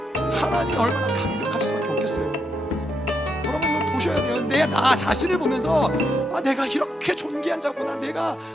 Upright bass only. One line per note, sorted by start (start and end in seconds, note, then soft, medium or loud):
0.15 0.66 C2 medium
0.70 1.21 G2 medium
1.24 2.10 G#2 medium
2.15 2.67 D#2 medium
2.70 3.56 D2 medium
3.62 4.13 F#2 medium
4.17 5.03 G2 medium
5.09 5.60 D2 medium
5.63 5.96 C2 medium
6.00 6.17 C2 medium